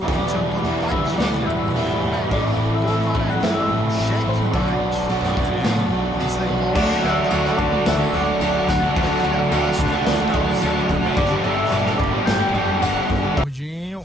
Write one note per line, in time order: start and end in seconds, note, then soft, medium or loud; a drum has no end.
0.05 0.34 E1 loud
0.05 0.62 E2 medium
0.05 0.63 B2 loud
0.05 0.35 E3 medium
0.05 0.35 G3 medium
0.05 0.33 B3 loud
0.05 0.33 E4 loud
0.05 0.91 D5 loud
0.05 kick loud
0.05 open hi-hat medium
0.33 0.61 E1 medium
0.33 0.60 E3 medium
0.33 0.62 G3 medium
0.33 0.62 B3 medium
0.33 0.63 E4 medium
0.61 1.15 E1 medium
0.61 0.91 E3 medium
0.61 0.91 G3 medium
0.61 0.90 B3 medium
0.61 0.89 E4 medium
0.61 open hi-hat soft
0.89 1.17 E3 medium
0.89 1.18 G3 medium
0.89 1.18 B3 medium
0.89 1.18 E4 medium
0.89 1.19 E5 medium
0.89 kick medium
1.17 1.45 D2 medium
1.17 1.74 E2 medium
1.17 1.74 B2 medium
1.17 1.47 E3 medium
1.17 1.46 G3 loud
1.17 1.45 B3 medium
1.17 1.44 E4 loud
1.17 1.48 D5 medium
1.17 snare loud
1.17 open hi-hat medium
1.45 1.73 E1 medium
1.45 1.73 E3 medium
1.45 1.75 G3 medium
1.45 1.75 B3 medium
1.45 1.76 E4 medium
1.45 2.03 E5 medium
1.74 2.00 E1 medium
1.74 2.04 E3 medium
1.74 2.03 G3 medium
1.74 2.03 B3 medium
1.74 2.01 E4 medium
1.74 open hi-hat medium
2.02 2.29 E1 medium
2.02 2.29 E3 medium
2.02 2.30 G3 medium
2.02 2.30 B3 medium
2.02 2.29 E4 medium
2.29 2.57 A1 loud
2.29 2.86 A2 medium
2.29 2.86 E3 medium
2.29 2.61 A3 loud
2.29 2.58 C4 medium
2.29 2.57 E4 loud
2.29 2.77 D5 loud
2.29 kick medium
2.29 open hi-hat soft
2.59 2.84 A1 medium
2.59 2.88 A3 medium
2.59 2.87 C4 medium
2.59 2.88 E4 medium
2.75 3.31 E5 loud
2.87 3.38 A1 medium
2.87 3.41 E3 medium
2.87 3.17 A3 medium
2.87 3.14 C4 medium
2.87 3.14 E4 medium
2.87 open hi-hat soft
3.15 3.42 A3 medium
3.15 3.42 C4 medium
3.15 3.43 E4 medium
3.15 kick medium
3.29 3.45 F#5 loud
3.41 3.68 G2 medium
3.41 3.97 A2 medium
3.41 3.95 E3 medium
3.41 3.71 A3 medium
3.41 3.69 C4 medium
3.41 3.68 E4 loud
3.41 3.85 E5 loud
3.41 snare loud
3.41 open hi-hat medium
3.69 3.96 A1 medium
3.69 3.97 A3 medium
3.69 3.96 C4 medium
3.69 3.97 E4 medium
3.88 4.30 E5 loud
3.96 4.24 A1 medium
3.96 4.51 E3 medium
3.96 4.26 A3 medium
3.96 4.24 C4 medium
3.96 4.23 E4 medium
3.96 open hi-hat medium
4.24 4.52 A1 medium
4.24 4.54 A3 medium
4.24 4.52 C4 medium
4.24 4.51 E4 medium
4.29 4.57 C5 medium
4.53 4.79 B1 loud
4.53 5.09 B2 medium
4.53 5.08 F#3 medium
4.53 4.82 B3 loud
4.53 4.81 D4 medium
4.53 4.79 F#4 loud
4.53 6.21 D5 loud
4.53 kick loud
4.53 open hi-hat medium
4.80 5.07 B1 medium
4.80 5.09 B3 medium
4.80 5.10 D4 medium
4.80 5.10 F#4 medium
5.09 5.61 B1 medium
5.09 5.63 B2 medium
5.09 5.62 F#3 medium
5.09 5.38 B3 medium
5.09 5.37 D4 loud
5.09 5.35 F#4 medium
5.09 open hi-hat medium
5.23 snare soft
5.37 5.63 B3 medium
5.37 5.63 D4 medium
5.37 5.63 F#4 medium
5.37 kick medium
5.63 5.90 A2 medium
5.63 6.19 B2 medium
5.63 6.18 F#3 loud
5.63 5.91 B3 loud
5.63 5.91 D4 loud
5.63 5.89 F#4 loud
5.63 snare loud
5.63 open hi-hat soft
5.90 6.18 B1 medium
5.90 6.19 B3 medium
5.90 6.19 D4 medium
5.90 6.20 F#4 medium
6.19 6.46 B1 medium
6.19 6.73 B2 medium
6.19 6.73 F#3 medium
6.19 6.49 B3 medium
6.19 6.47 D4 medium
6.19 6.46 F#4 medium
6.19 open hi-hat medium
6.47 6.74 B1 medium
6.47 6.75 B3 soft
6.47 6.74 D4 medium
6.47 6.73 F#4 medium
6.75 6.93 D2 loud
6.75 7.30 D3 medium
6.75 7.02 F#3 medium
6.75 7.03 A3 loud
6.75 7.04 D4 medium
6.75 7.05 F#4 loud
6.75 7.03 D5 loud
6.75 kick loud
6.75 crash loud
6.75 crash medium
7.02 7.21 D2 medium
7.02 7.31 D3 medium
7.02 7.31 F#3 medium
7.02 7.32 A3 medium
7.02 7.32 D4 medium
7.02 7.33 F#4 medium
7.02 7.59 E5 loud
7.02 crash medium
7.30 7.49 D2 medium
7.30 8.41 D3 loud
7.30 7.59 F#3 loud
7.30 7.47 A3 medium
7.30 7.46 D4 loud
7.30 7.45 F#4 loud
7.30 tambourine medium
7.30 crash medium
7.45 7.58 F#3 medium
7.45 7.59 A3 medium
7.45 7.60 D4 medium
7.45 7.59 F#4 medium
7.45 snare soft
7.57 7.76 D2 loud
7.57 7.99 D3 medium
7.57 7.73 F#3 medium
7.57 7.72 A3 medium
7.57 7.71 D4 medium
7.57 7.85 D5 medium
7.57 muted overdriven electric guitar stroke soft
7.57 kick medium
7.57 crash medium
7.72 7.99 F#3 medium
7.72 8.01 A3 medium
7.72 8.01 D4 medium
7.72 7.98 F#4 medium
7.86 8.04 D2 medium
7.86 8.16 E5 loud
7.86 snare loud
7.86 crash medium
8.00 8.12 F#3 medium
8.00 8.14 A3 medium
8.00 8.16 D4 medium
8.00 8.16 F#4 medium
8.12 8.31 D2 loud
8.12 8.39 D3 medium
8.12 8.40 F#3 medium
8.12 8.41 A3 medium
8.12 8.43 D4 medium
8.12 8.71 D5 loud
8.12 crash medium
8.17 8.43 F#4 medium
8.41 8.58 D2 medium
8.41 8.82 D3 loud
8.41 8.83 F#3 loud
8.41 8.58 A3 medium
8.41 8.57 D4 loud
8.41 8.55 F#4 loud
8.41 tambourine loud
8.41 crash medium
8.53 8.68 F#3 medium
8.53 8.69 D4 medium
8.53 8.81 F#4 medium
8.57 8.84 A3 medium
8.57 8.83 D4 medium
8.68 8.86 D2 medium
8.68 8.96 F#5 loud
8.68 muted overdriven electric guitar stroke soft
8.68 kick medium
8.68 crash medium
8.82 8.94 F#3 medium
8.82 8.97 A3 medium
8.82 8.98 D4 medium
8.82 8.97 F#4 medium
8.96 9.14 D2 medium
8.96 9.50 D3 medium
8.96 9.22 F#3 loud
8.96 9.23 A3 loud
8.96 9.25 D4 medium
8.96 9.25 F#4 loud
8.96 9.76 F#5 loud
8.96 kick loud
8.96 crash medium
9.23 9.41 D2 medium
9.23 9.49 D3 medium
9.23 9.51 F#3 medium
9.23 9.51 A3 medium
9.23 9.53 D4 medium
9.23 9.53 F#4 medium
9.23 crash medium
9.51 9.69 D2 loud
9.51 9.92 D3 loud
9.51 9.78 F#3 loud
9.51 9.66 A3 loud
9.51 9.66 D4 loud
9.51 9.64 F#4 loud
9.51 tambourine loud
9.51 crash loud
9.65 9.77 F#3 medium
9.65 9.78 A3 medium
9.65 9.79 D4 medium
9.65 9.79 F#4 medium
9.77 9.96 D2 medium
9.77 10.19 D3 medium
9.77 9.92 F#3 medium
9.77 9.92 A3 medium
9.77 9.90 D4 loud
9.77 muted overdriven electric guitar stroke soft
9.77 kick medium
9.77 crash medium
9.92 10.20 F#3 medium
9.92 10.22 A3 medium
9.92 10.21 D4 medium
9.92 10.20 F#4 medium
10.06 10.24 D2 medium
10.06 snare loud
10.06 crash medium
10.21 10.33 F#3 medium
10.21 10.34 A3 medium
10.21 10.35 D4 medium
10.21 10.35 F#4 medium
10.33 10.52 D2 medium
10.33 10.59 D3 medium
10.33 10.61 F#3 medium
10.33 10.62 A3 medium
10.33 10.62 D4 medium
10.33 10.63 F#4 medium
10.33 kick medium
10.33 crash medium
10.62 10.79 D2 medium
10.62 11.03 D3 loud
10.62 11.03 F#3 loud
10.62 10.76 A3 loud
10.62 10.75 D4 loud
10.62 10.74 F#4 loud
10.62 tambourine loud
10.62 crash medium
10.75 10.89 F#3 medium
10.75 11.05 A3 medium
10.75 11.04 D4 medium
10.75 11.02 F#4 medium
10.89 11.07 D2 loud
10.89 muted overdriven electric guitar stroke soft
10.89 kick medium
10.89 crash medium
11.03 11.16 F#3 medium
11.03 11.16 A3 medium
11.03 11.16 D4 medium
11.03 11.15 F#4 medium
11.16 11.34 G1 loud
11.16 11.69 G2 loud
11.16 11.70 D3 loud
11.16 11.44 G3 medium
11.16 11.45 B3 loud
11.16 11.45 D4 loud
11.16 11.46 G4 medium
11.16 11.46 D5 loud
11.16 kick loud
11.16 crash medium
11.43 11.62 G1 loud
11.43 11.69 D3 medium
11.43 11.71 G3 medium
11.43 11.72 B3 medium
11.43 11.72 D4 medium
11.43 11.73 G4 medium
11.43 11.99 E5 loud
11.43 crash medium
11.71 11.89 G1 loud
11.71 12.12 G2 loud
11.71 12.13 D3 loud
11.71 11.87 G3 loud
11.71 11.86 B3 loud
11.71 11.85 D4 loud
11.71 11.84 G4 loud
11.71 tambourine medium
11.71 crash medium
11.85 11.98 G3 medium
11.85 11.98 B3 medium
11.85 11.98 D4 medium
11.85 11.98 G4 medium
11.85 snare soft
11.97 12.17 G1 loud
11.97 13.36 G2 medium
11.97 12.39 D3 medium
11.97 12.12 G3 medium
11.97 12.10 B3 medium
11.97 12.08 D4 medium
11.97 12.27 D5 loud
11.97 muted overdriven electric guitar stroke soft
11.97 kick medium
11.97 crash medium
12.11 12.41 G3 medium
12.11 12.40 B3 medium
12.11 12.39 D4 medium
12.11 12.39 G4 medium
12.25 12.44 G1 medium
12.25 12.84 G5 loud
12.25 snare loud
12.25 crash medium
12.39 12.53 G3 medium
12.39 12.55 B3 medium
12.39 12.54 D4 medium
12.39 12.56 G4 medium
12.51 12.71 G1 medium
12.51 12.78 D3 medium
12.51 12.81 G3 medium
12.51 12.81 B3 medium
12.51 crash medium
12.56 12.81 D4 medium
12.56 12.83 G4 medium
12.81 12.99 G1 loud
12.81 13.23 G2 medium
12.81 13.23 D3 loud
12.81 12.97 G3 loud
12.81 12.96 B3 loud
12.81 12.95 D4 loud
12.81 12.95 G4 loud
12.81 13.37 F#5 loud
12.81 tambourine loud
12.81 crash medium
12.92 13.07 D4 medium
12.92 13.23 G4 medium
12.96 13.25 G3 medium
12.96 13.24 B3 medium
12.96 13.22 D4 medium
13.08 13.28 G1 loud
13.08 muted overdriven electric guitar stroke soft
13.08 kick medium
13.08 crash medium
13.23 13.36 G3 medium
13.23 13.37 B3 medium
13.23 13.36 D4 medium
13.23 13.37 G4 medium
13.36 13.44 E1 loud
13.36 13.44 E2 medium
13.36 13.44 B2 loud
13.36 13.44 E3 loud
13.36 13.44 G3 loud
13.36 13.44 B3 loud
13.36 13.44 E4 loud
13.36 13.44 G4 loud
13.36 13.44 E5 loud
13.36 kick loud
13.36 crash medium